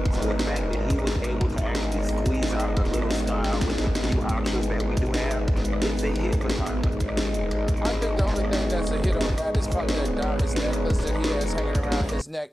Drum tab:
HH |x-x-x-o-x-x-x-x-|x-x-x-x-x-x-x-x-|x-x-x-o-x-x-x-x-|x-x-x-x-x-x-x-x-|
SH |-xx---x---xx--x-|-xx---x---xx--x-|-xx---x---xx--x-|-xx---x---xx--x-|
SD |-o-ro------ro-r-|---ro---r---o-r-|-o-ro---ooooo-oo|---ro---r---o-r-|
BD |o---------o--o--|o-o-------o-----|o---------o--o--|o-o-------o-----|

HH |x-x-x-o-x-x-x-x-|x-x-x-x-x-x-x-x-|x-x-x-o-x-x-x-x-|x-x-x-x-x-x-x-x-|
SH |-xx---x---xx--x-|-xx---x---xx--x-|-xx---x---xx--x-|-xx---x---xx--x-|
SD |-o-ro------ro-r-|---ro---r---o-r-|-o-ro------ro-r-|---ro---r---o-r-|
BD |o---------o--o--|o-o-------o-----|o---------o--o--|o-o-------o-----|

HH |x-x-x-o-x-x-x-x-|
SH |-xx---x---xx--x-|
SD |-o-ro------ro-r-|
BD |o---------o--o--|